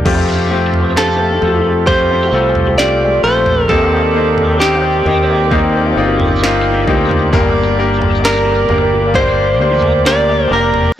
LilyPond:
<<
  \new Staff \with { instrumentName = "Clean electric guitar" } { \time 4/4 \key f \mixolydian \tempo 4 = 66 r4 a'4 c''4 d''8 c''8 | a'4 g'2 r4 | r4 bes'4 c''4 d''8 bes'8 | }
  \new Staff \with { instrumentName = "Tonewheel organ" } { \time 4/4 \key f \mixolydian <a f' g'>1 | <bes c' ees' d''>1 | <bes g'>1 | }
  \new Staff \with { instrumentName = "Grand piano" } { \time 4/4 \key f \mixolydian <a c' f' g'>8 <a c' f' g'>8 <a c' f' g'>8 <a c' f' a'>8 <a c' f' g'>8 <a c' f' a'>8 <a c' f' g'>8 <a c' f' a'>8 | <bes c' ees' g'>8 <bes c' ees' c''>8 <bes c' ees' g'>8 <bes c' ees' g'>8 <bes c' ees' g'>8 <bes c' ees' f'>8 <bes c' ees' f'>8 <bes c' ees' g'>8 | <bes d' g' bes'>8 <bes d' g' bes'>8 <bes d' g' bes'>8 <bes d' g' bes'>8 <bes d' g' c''>8 <bes d' g' c''>8 <bes d' g' bes'>8 <bes d' g' bes'>8 | }
  \new Staff \with { instrumentName = "Grand piano" } { \clef bass \time 4/4 \key f \mixolydian c4. r2 r8 | ees4. r2 r8 | <g, d>4. r2 r8 | }
  \new Staff \with { instrumentName = "Fingered electric bass" } { \clef bass \time 4/4 \key f \mixolydian f,4. f,4 c,4 bes,,8 | ees,4. ees,4 g,,4 d,8 | g,,4. g,,4 d,4 f,,8 | }
  \new DrumStaff \with { instrumentName = "Drums" } \drummode { \time 4/4 <cymc bd tomfh>8. tomfh16 sn8 tomfh8 <bd tomfh>8. tomfh16 sn8. tomfh16 | <bd tomfh>8. tomfh16 sn8 tomfh8 <bd tomfh>8. tomfh16 sn8 bd16 tomfh16 | <bd tomfh>8. tomfh16 sn8 tomfh8 <bd tomfh>8. tomfh16 sn8. tomfh16 | }
>>